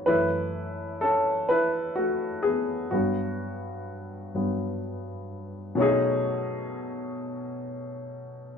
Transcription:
X:1
M:6/8
L:1/8
Q:3/8=42
K:Bdor
V:1 name="Grand piano"
[EB]2 [CA] [EB] [A,F] [B,G] | [B,F]4 z2 | [B,,F,A,C^DG]6 |]
V:2 name="Grand piano" clef=bass
[F,,E,A,] z4 z | [=G,,F,]3 [G,,F,B,] z2 | z6 |]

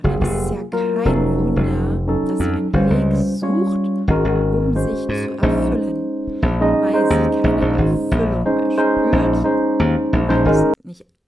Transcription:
X:1
M:4/4
L:1/16
Q:1/4=89
K:Bbm
V:1 name="Tine electric piano"
[G,B,FA]3 z [G,B,FB]2 [G,DE=A]4- [G,DEA] z [G,DEA]3 z | [=G,DFc]3 z [G,DFd]3 z [A,D_GB]3 z [A,DGc]3 z | [A,DEc]6 z [A,DEe]2 [A,DEc]6- [A,DEc] | z2 [A,DEc]2 [A,DEc]3 z [A,DEc]4 z [A,DEc] [A,DEB]2 |]
V:2 name="Slap bass" clef=bass
G,,, F,,,2 z3 F,,,3 F,,,4 z F,, z | =G,,, D,,2 z4 z A,,, A,,,4 z A,, z | B,,,2 z4 B,,,2 z2 E,, z B,,, B,,, A,,, z | B,,,2 z4 B,,,2 z2 E,, z B,,, B,,, A,,, z |]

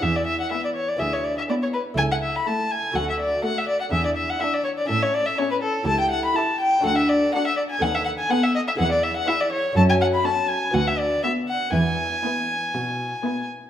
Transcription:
X:1
M:4/4
L:1/16
Q:1/4=123
K:Emix
V:1 name="Violin"
e d e f e d c d e c d e d c B2 | g f e b a2 g2 f e d2 f e d f | e d e f e d c d e c d e c B A2 | a =g f b a2 g2 f e d2 f e d ^g |
f e f g f e ^d e f =d e f e d c2 | a g f b a2 g2 f e d2 e2 f2 | g12- g2 z2 |]
V:2 name="Violin section"
z4 G4 z4 G4 | z4 A4 z4 A4 | z4 G4 z4 A4 | z4 A4 z4 A4 |
z4 B4 z4 B4 | z4 A4 z4 B4 | z4 B4 z4 B4 |]
V:3 name="Violin section"
z4 E4 z4 E4 | z4 E4 z4 F4 | z4 E4 z4 E4 | z4 =G4 z4 F4 |
z4 A4 z4 G4 | z4 F4 z4 F4 | z4 E4 z4 E4 |]
V:4 name="Lute"
[B,EG]8 [B,EG]8 | [A,EA]8 [A,FA]8 | [DEG]8 [CEA]8 | [E=GA]8 [DFA]8 |
[B,AB]8 [EGB]8 | [CFA]8 [B,FB]8 | [B,EB]16 |]
V:5 name="Lute" clef=bass
E,,4 z4 D,,4 z4 | z8 D,,4 z4 | E,,4 z4 A,,4 z4 | z8 D,,4 z4 |
^D,,4 z4 E,,4 z4 | F,,4 z4 D,,4 z4 | E,,4 z4 B,,4 z4 |]
V:6 name="Viola section"
z4 B,4 z4 B,4 | z4 A,4 z4 A,4 | z4 D4 z4 C4 | z4 E4 z4 D4 |
z4 B,4 z4 E4 | z4 C4 z4 B,4 | z4 B,4 z4 B,4 |]
V:7 name="Cello section" clef=bass
E,,4 z4 D,,4 z4 | C,,4 z4 D,,4 z4 | E,,4 z4 A,,4 z4 | C,,4 z4 D,,4 z4 |
^D,,4 z4 E,,4 z4 | F,,4 z4 D,,4 z4 | E,,4 z4 B,,4 z4 |]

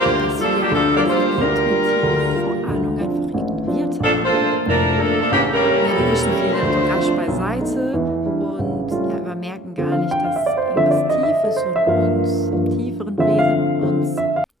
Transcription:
X:1
M:4/4
L:1/8
Q:"Swing" 1/4=183
K:Dm
V:1 name="Saxophone section"
[B,FGc] z [F,B,DA] [F,B,DG] [F,B,DA] [B,FGd] [B,FGc]2 | [G,DFB]8 | z8 | [F,B,DA] [B,FAc]2 z [F,DAB]2 [F,B,DA] [F,B,DA] |
[E,B,^CG] [G,CEB]2 [G,CEA]2 [G,CEB]2 [A,DF=c]- | [A,DFc]3 z4 z | z8 | z8 |
z8 | z8 | z8 |]
V:2 name="Upright piano"
z8 | z8 | z8 | z8 |
z8 | z8 | z8 | z4 f g (3f e d |
c e d _e =e A c e | f3 z4 z | e f z4 e f |]
V:3 name="Upright piano" clef=bass
D,,2 [G,B,F] z [D,,D,]2 [G,B,F] z | D,,2 [G,B,F] z [D,,D,]2 [G,B,F] z | D,,2 [F,CD] z [A,,,A,,]2 [F,CD] z | B,,,2 [A,B,D] z [F,,,A,,]2 [A,B,D] z |
[A,,,^C,]2 [G,A,B,^C] z [E,,,E,,]2 [G,A,B,C] z | D,,2 [F,CD] z =B,,,2 [A,=B,^D] z | [E,,E,]2 [G,DE] z [A,,,^C,]2 [G,A,^C^E] z | z3 [D,F,C] z4 |
z [D,F,C] z6 | [G,,F,B,]4 [G,,F,B,] z3 | [D,F,C]4 [D,F,C] z3 |]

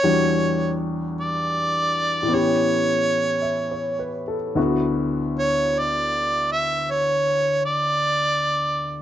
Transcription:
X:1
M:4/4
L:1/16
Q:"Swing" 1/4=53
K:Dphr
V:1 name="Harmonica"
_d2 z2 =d4 ^c6 z2 | z2 _d2 =d2 =e2 _d2 =d6 |]
V:2 name="Grand piano"
z12 =e ^c =B A | z16 |]
V:3 name="Grand piano"
[=E,,=E,G,D_G]8 [A,,E,=B,^C=G]8 | [D,,D,=B,=E^F]16 |]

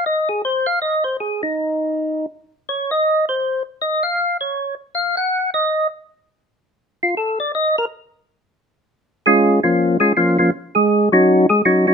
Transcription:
X:1
M:4/4
L:1/8
Q:"Swing" 1/4=161
K:Bbm
V:1 name="Tonewheel organ"
e A c f e c A E- | E4 z2 d e- | e c2 z e f2 d- | d z f g2 e2 z |
z4 z F =A =d | e B z6 | z [A,DFA]2 [F,B,DF]2 [A,DFA] [F,B,DF] [F,B,DF] | z [A,A]2 [G,DEG]2 [A,A] [G,DEG] [G,DEG] |]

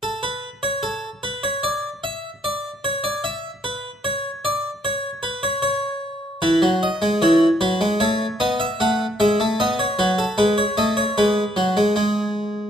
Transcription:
X:1
M:4/4
L:1/16
Q:1/4=76
K:A
V:1 name="Harpsichord"
A B2 c A2 B c d2 e2 d2 c d | e2 B2 c2 d2 c2 B c c4 | B2 ^d2 c2 B2 c2 d e f2 e2 | ^d c B A B c d c B8 |]
V:2 name="Harpsichord" clef=bass
z16 | z16 | E, F,2 G, E,2 F, G, A,2 B,2 A,2 G, A, | B,2 F,2 G,2 A,2 G,2 F, G, G,4 |]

